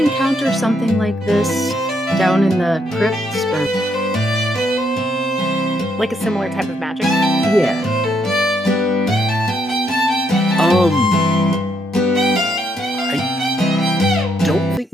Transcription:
<<
  \new Staff \with { instrumentName = "Fiddle" } { \time 4/4 \key c \major \tempo 4 = 146 c''8 d''8 e''8 r4 r16. b'32 c''8 b'8 | c''8 d''8 e''8 r4 r16. g'32 a'8 g'8 | a'8 b'4 c''8 d''4 b'8 c''8~ | c''2. r4 |
r4 a''8 g''8 e''8 d''8 c''8 a'8 | d''4 r4 g''8 a''8 g''8 g''8 | a''8 g''8 g''8 a''8 g''8 c'''4. | r4. g''8 f''8 g''8 g''8 f''8 |
g''8 g''8 ees''8 g''8 g''8 r4. | }
  \new Staff \with { instrumentName = "Steel-string acoustic guitar" } { \clef bass \time 4/4 \key c \major << { r4 <e g c' e'>4 r4 <e g c' e'>8 <c' e'>8 | r4 <e g c' e'>4 r2 | r4 <g b d' g'>4 r2 | r4 <e g c' e'>4 r4 <e g c' e'>4 |
r4 <e g c' e'>4 r2 | r4 <g b d' g'>4 r2 | r4 <e g c' e'>4 r4 <e g c' e'>4 | r4 <g b d' g'>4 r2 |
r4 <e g c' e'>4 r4 <e g c' e'>4 | } \\ { c2 g,2 | c2 b,4 a,4 | g,2 a,4 b,4 | c2 g,2 |
c2 b,4 a,4 | g,2 a,4 b,4 | c2 g,2 | g,2 a,4 b,4 |
c2 g,2 | } >> }
>>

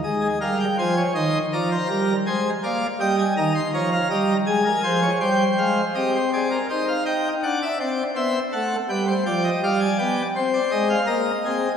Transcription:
<<
  \new Staff \with { instrumentName = "Pipe organ" } { \time 4/4 \key aes \major \tempo 4 = 82 << { ees''8 f''16 g''16 aes''8 c'''8 bes''4 aes''8 f''8 | g''16 aes''16 bes''16 c'''16 bes''4 aes''4 g''8 f''8 | \key c \minor ees''16 c''16 d''8 ees''16 f''16 g''8 fis''16 e''16 d''8 e''8 fis''8 | g''8 g''8 f''16 aes''16 g''8 c''16 d''16 ees''16 f''16 ees''4 | } \\ { r16 aes'16 bes'8 c''16 des''16 ees''8 d''16 c''16 bes'8 c''8 d''8 | ees''8 ees''8 des''16 f''16 ees''8 aes'16 bes'16 c''16 des''16 c''4 | g'8 aes'16 bes'16 c''8 ees''8 d''4 c''8 a'8 | b'16 c''16 d''16 ees''16 d''4 r4 bes'8 aes'8 | } >> }
  \new Staff \with { instrumentName = "Pipe organ" } { \clef bass \time 4/4 \key aes \major aes8 g8 f8 ees8 f8 g8 aes8 bes8 | g8 ees8 f8 g8 aes8 f8 g8 aes8 | \key c \minor c'4 ees'4 d'8 c'8 b8 a8 | g8 f8 g8 b8 c'8 aes8 bes8 c'8 | }
>>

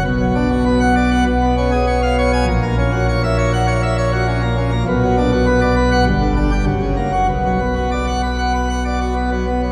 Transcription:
<<
  \new Staff \with { instrumentName = "Pipe organ" } { \time 4/4 \key b \minor \tempo 4 = 99 b,16 fis16 d'16 fis'16 b'16 fis''16 d''16 fis''16 b,16 b16 cis'16 gis'16 cis''16 eis''16 cis''16 gis''16 | ais,16 ais16 cis'16 fis'16 cis''16 e''16 cis''16 fis''16 cis''16 e''16 cis''16 fis'16 cis'16 ais16 cis'16 ais16 | b,16 fis16 d'16 fis'16 b'16 d''16 b'16 fis''16 g,16 d16 d'16 g'16 fis,16 cis16 ais16 fis'16 | b,16 fis16 b16 fis'16 d''16 fis''16 b'16 fis''16 b'16 fis''16 d''16 fis'16 b16 fis16 b16 fis16 | }
  \new Staff \with { instrumentName = "Pipe organ" } { \clef bass \time 4/4 \key b \minor b,,2 b,,2 | ais,,1 | b,,2 g,,4 fis,,4 | b,,1 | }
>>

